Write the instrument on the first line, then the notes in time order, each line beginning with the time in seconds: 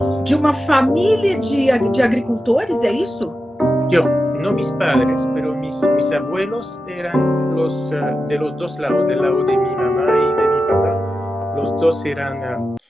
grand piano
Already playing: G2 G3 C4
0.87 A#2 G3 A#3 D4
1.34 A3
1.80 A#2 G3
2.70 A#3
3.60 C3 G3 D#4
4.05 D4
4.49 D#3 G3 C4
4.94 C4
5.82 G3 D4
7.14 D3 F#3 C4
8.01 A3 D4 F#5
8.89 F#3 D4
9.19 F#4
9.48 G4
9.78 F#4
10.08 A4
10.38 A4
10.69 G2 A#3 G4
11.62 G3 A#3 D4
12.56 A#2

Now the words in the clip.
de uma família de, de agricultores, é isso? Yo, no mis padres, pero mis, mis abuelos eran los uh, de los dos lados, del lado de mi mamá y de mi papá. Los dos eran uh,